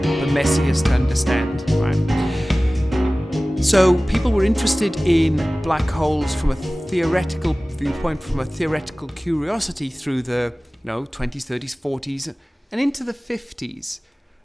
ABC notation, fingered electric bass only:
X:1
M:4/4
L:1/16
Q:"Swing 16ths" 1/4=73
K:Ebdor
V:1 name="Fingered electric bass" clef=bass
z2 E,,2 D,,3 z A,,,2 B,,, z C,,2 C,, z | z D,, D,,2 C,,3 z F,,,2 A,,, z F,,,2 D,, z | z2 E,,2 D,,3 z A,,,2 B,,, z C,,2 C,, z | z D,, D,,2 C,,3 z F,,,2 A,,, z F,,,2 G,,, z |]